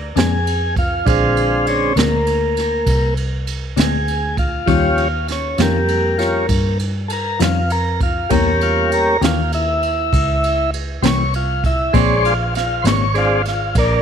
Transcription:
Already playing: D2
0.16 F2 A#2 G#3 C4 D4 G#4, snare, ride
0.47 ride
0.76 F4, kick, ride
1.06 A#1 D3 G#3 C4 F4, kick, ride
1.37 ride
1.67 C#4, ride
1.96 D2 A#2 G#3 A#3 C4 D4, snare, ride
2.27 ride
2.57 snare, ride
2.86 C2, kick, ride
3.17 ride
3.47 ride
3.76 D2 A#2 G#3 C4 D4 G#4, snare, ride
4.08 ride
4.37 F4, kick, ride
4.66 D#2 D#3 F3 G3 C#4 F4, kick, ride
4.98 ride
5.28 C#4, snare, ride
5.58 F2 D#3 G3 C#4 F4, snare, ride
5.62 A#3
5.88 ride
6.18 F3 G3 C#4, snare, ride
6.49 G2, kick, ride
6.79 ride
7.08 A4, ride
7.13 A#4
7.39 F2 D#3 G3 C#4 F4, snare, ride
7.44 F4
7.70 A#4, ride
8.00 F4, kick, ride
8.29 E2 E3 G3 A#3 C#4 G4 A#4, kick, ride
8.61 F4, ride
8.92 A#4, ride
9.21 D#2 E3 A#3 C#4 F4 G4, snare, ride
9.52 E4, ride
9.83 ride
10.13 C#2, kick, ride
10.44 ride
10.74 ride
11.02 C2 E3 A#3 C#4 G4 C5 C#5, snare, ride
11.34 F4, ride
11.64 E4, kick, ride
11.93 A#1 A#2 G#3 C4 D4 C5 C#5, kick, ride
12.25 F4, ride
12.55 F4, snare, ride
12.82 G#1 D4 C5, ride
12.86 A#2 G#3 C4 C#5, snare
13.14 G#3 C4 D4 F4, ride
13.45 F4, snare, ride
13.75 A#1 A#3 D4, kick, ride

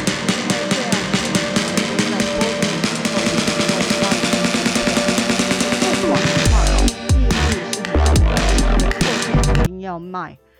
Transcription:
Already playing: A#3 D#4 C5 D5, riser
0.07 snare, closed hi-hat
0.29 snare, closed hi-hat
0.50 D5, snare, closed hi-hat
0.71 snare, closed hi-hat
0.92 snare, closed hi-hat
1.14 snare
1.25 closed hi-hat
1.35 D5, snare, closed hi-hat
1.56 snare, closed hi-hat
1.68 closed hi-hat
1.77 snare, closed hi-hat
1.99 snare, closed hi-hat
2.20 D5, snare, closed hi-hat
2.41 snare, closed hi-hat
2.62 snare, closed hi-hat
2.84 snare
2.95 closed hi-hat
3.05 F4 D5, snare, closed hi-hat
3.17 snare
3.26 snare, closed hi-hat
3.38 snare, closed hi-hat
3.48 D5, snare, closed hi-hat
3.59 snare
3.69 snare, closed hi-hat
3.81 snare
3.90 D5, snare, closed hi-hat
4.02 snare
4.12 snare, closed hi-hat
4.23 snare
4.33 D5, snare, closed hi-hat
4.45 snare
4.54 snare
4.66 snare, closed hi-hat
4.75 D5, snare, closed hi-hat
4.87 snare
4.97 D5, snare, closed hi-hat
5.08 snare, closed hi-hat
5.18 D5, snare, closed hi-hat
5.30 snare
5.39 D5, snare, closed hi-hat
5.51 snare
5.60 D5, snare, closed hi-hat, swell
5.72 snare
5.82 D5, snare, closed hi-hat
5.93 snare
6.03 D5, high tom
6.15 snare
6.24 D5, snare
6.36 snare
6.45 G1 A#3 G4 D5, kick, closed hi-hat, crash
6.67 closed hi-hat
6.78 closed hi-hat
6.88 closed hi-hat
7.09 kick, closed hi-hat
7.31 D2, finger snap, snare, closed hi-hat
7.52 finger snap, closed hi-hat
7.73 closed hi-hat
7.85 finger snap
7.94 D2
8.06 closed hi-hat
8.16 G1, kick, closed hi-hat
8.37 finger snap, snare, closed hi-hat
8.49 closed hi-hat
8.58 F1, closed hi-hat
8.80 closed hi-hat
8.91 finger snap
9.01 snare, closed hi-hat
9.22 closed hi-hat
9.34 G1
9.44 closed hi-hat
9.55 finger snap

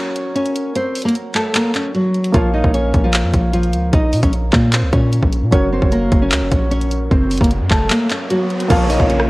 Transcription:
Already playing: F#3 C#4 F#4 A#4 C#5
0.16 closed hi-hat
0.35 C#4 C#5, closed hi-hat
0.46 closed hi-hat
0.56 closed hi-hat
0.75 C4 C5, closed hi-hat
0.95 closed hi-hat, open hi-hat
1.02 A#3 A#4, closed hi-hat
1.08 closed hi-hat
1.15 closed hi-hat
1.35 A3 A4, clap
1.55 A#3 A#4, clap, closed hi-hat
1.75 C#4 C#5, clap, closed hi-hat
1.94 F#3 F#4, closed hi-hat
2.14 closed hi-hat
2.24 closed hi-hat
2.32 A#1 F3 A#3 F4 A#4 C#5 F5, kick, closed hi-hat
2.54 D#4 D#5
2.64 A#1, kick
2.74 C#4 C#5, closed hi-hat
2.94 A#1, kick, closed hi-hat
3.04 F3 F4
3.14 clap, closed hi-hat
3.24 F2
3.34 A#1, kick, closed hi-hat
3.53 F3 F4, closed hi-hat
3.63 closed hi-hat
3.73 C#2, closed hi-hat
3.93 A#1 D#4 D#5, kick, closed hi-hat
4.13 A#2, closed hi-hat, open hi-hat
4.23 A#1 C#4 C#5, kick, closed hi-hat
4.33 closed hi-hat
4.52 A#2 A#3 A#4, kick, clap
4.73 C4 C5, clap, closed hi-hat
4.83 C#2
4.92 A#2 C#4 C#5, kick, closed hi-hat
5.12 closed hi-hat
5.22 A#1, kick
5.32 closed hi-hat
5.42 A#2
5.51 F#1 F#3 C#4 F#4 A#4 C#5, kick, closed hi-hat, riser
5.72 C4 C5
5.82 F#1, kick
5.92 A#3 A#4, closed hi-hat
6.12 F#1, kick, closed hi-hat
6.22 C#4 C#5
6.32 C#2, clap, closed hi-hat
6.42 F#1
6.52 A#1, kick, closed hi-hat
6.71 C#4 C#5, closed hi-hat
6.81 closed hi-hat
6.91 closed hi-hat
7.11 F#1 C4 C5, kick, closed hi-hat
7.31 closed hi-hat, open hi-hat
7.38 F#1 A#3 A#4, kick, closed hi-hat
7.44 closed hi-hat
7.51 closed hi-hat
7.61 F#2
7.70 F#1 A3 A4, kick, clap
7.90 A#3 A#4, clap, closed hi-hat
8.10 C#4 C#5, clap, closed hi-hat
8.30 F#3 F#4, closed hi-hat
8.50 closed hi-hat
8.60 closed hi-hat
8.68 A#1 C#3 F3 A#3 F4 A#4 C#5 F5, kick, closed hi-hat, crash, downlifter
8.89 D#4 D#5, open hi-hat
9.00 A#1, kick
9.10 C#4 C#5, closed hi-hat
9.20 cross-stick

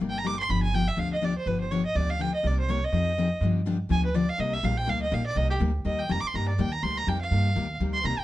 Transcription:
0.00 G1 C3 G3 A#3 D#4 G4
0.09 G5
0.18 A#5
0.24 C3 G3 A#3 D#4 G4 D6
0.39 C6
0.49 G1 D3 F3 B3 D4 G4 B5
0.63 G#5
0.73 D3 F3 B3 D4 G4 G5
0.88 E5
0.96 D2 D3 F3 B3 D4 G4 F5
1.13 D#5
1.21 D3 F3 B3 D4 G4 D5
1.38 C5
1.46 G1 D3 F3 B3 D4 G4 B4
1.60 C5
1.71 D3 F3 B3 D4 G4 C#5
1.85 D#5
1.95 D2 D3 F3 B3 D4 G4 D5
2.10 F5
2.19 D3 F3 B3 D4 G4 G5
2.34 D#5
2.43 C2 C3 G3 A#3 D#4 G4 D5
2.59 C5
2.68 C3 G3 A#3 D#4 G4 C#5
2.84 D#5
2.92 F2 F3 C4 D#4 G#4
3.18 F3 C4 D#4 G#4
3.41 G2 D3 F3 B3 D4 G4
3.66 D3 F3 B3 D4 G4
3.89 D2 D3 F3 B3 D4 G4 G#5
4.05 B4
4.14 D3 F3 B3 D4 G4 D5
4.29 F5
4.38 C2 C3 G3 A#3 D#4 G4 D#5
4.53 E5
4.63 A#1 C3 G3 A#3 D#4 G4 F5
4.77 G5
4.86 D2 C3 G3 A#3 D#4 G4 F5
5.02 D#5
5.11 A#1 C3 G3 A#3 D#4 G4 F5
5.26 D5
5.35 C2 C3 G3 A#3 D#4 G4 D#5
5.50 G4
5.59 D2 C3 G3 A#3 D#4 G4
5.85 D#2 C3 G3 A#3 D#4 G4 D#5
5.99 G5
6.09 F2 C3 G3 A#3 D#4 G4 A#5
6.20 D6, muted upright bass stroke
6.27 C6
6.34 G2 C3 G3 A#3 D#4 G4 A#5
6.48 D5
6.58 D#2 C3 G3 A#3 D#4 G4 G5
6.72 A#5
6.83 D2 C3 G3 A#3 D#4 G4 C6
6.97 A#5
7.07 F2 C3 G3 A#3 D#4 G4 G5
7.21 F5
7.31 G2 C3 G3 A#3 D#4 G4
7.55 D#2 C3 G3 A#3 D#4 G4
7.80 D2 C3 G3 A#3 D#4 G4
7.94 C6
8.03 C2 C3 G3 A#3 D#4 G4 A#5
8.18 G5, muted upright bass stroke

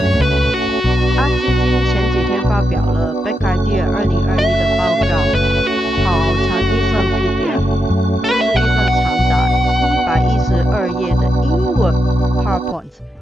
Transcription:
Already playing: F#2 A3 C#4 F#4 C#5
0.20 C#2 B4
0.54 F#4
0.84 B1 B3 D4 F#4
1.48 B1
2.44 B1
2.76 G#1
3.40 F#1 A3 C#4 F#4
4.04 F#1
4.39 E5
5.01 F#1 C#5
5.33 F#1 B4
5.67 F#4
5.97 F#1
6.61 F#1
7.58 F#1
7.90 F#2
8.24 B4
8.41 E5
8.54 B1 B3 D4 F#4 F#5
8.88 F#5
9.19 B1
10.15 B1
10.47 B1
11.11 B1
11.76 B1

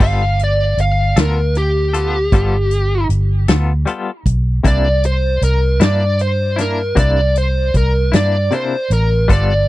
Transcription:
0.00 G1 G3 B3 F4 A4 F5, kick, crash
0.39 closed hi-hat
0.44 D5
0.77 G1 F5, closed hi-hat
1.16 D2 B3 F4 A4 A#4, snare, closed hi-hat
1.55 G4, closed hi-hat
1.93 B3 F4 A4, closed hi-hat
2.32 G1 G3 B3 F4 A4, kick, closed hi-hat
2.71 closed hi-hat
3.09 G1, closed hi-hat
3.48 D2 B3 F4 A4, snare, closed hi-hat
3.86 G3 B3 F4 A4, closed hi-hat
4.26 B1, kick, closed hi-hat
4.64 C2 C3 A#3 D4 E4 D5, kick, closed hi-hat
5.04 C5, closed hi-hat
5.42 C2 A#4, closed hi-hat
5.80 G2 A#3 D4 E4 D5, snare, closed hi-hat
6.19 C5, closed hi-hat
6.56 A#3 D4 E4, snare, closed hi-hat
6.61 A#4
6.95 C2 C3 A#3 D4 E4, kick, closed hi-hat
6.99 D5
7.36 C5, closed hi-hat
7.74 C2 A#4, kick, closed hi-hat
8.12 G2 A#3 D4 E4 D5, snare, closed hi-hat
8.51 C3 A#3 D4 E4 C5, closed hi-hat
8.90 A1 A#4, closed hi-hat
9.28 G1 G3 B3 F4 A4, kick, closed hi-hat
9.33 D5

